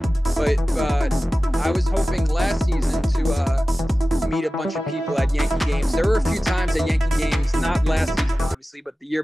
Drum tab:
HH |xxoxxxoxxxoxxxox|xxoxxxoxxxoxxxox|xxoxxxox--------|xxoxxxoxxxoxxxox|
CP |----------------|----------------|----------------|--x-x-------x---|
T2 |------o--oo--o--|------o--oo--o--|------o---------|------o--oo-----|
BD |o---o---o---o---|o---o---o---o---|o---o-----------|o---o---o---o---|

HH |xxoxxxoxxxoxxxox|
CP |----x-------x---|
T2 |------o--oo-----|
BD |o---o---o---o---|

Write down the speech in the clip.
but but I was hoping last season to uh meet a bunch of people at Yankee games. There were a few times at Yankee games, not last season obviously, but the year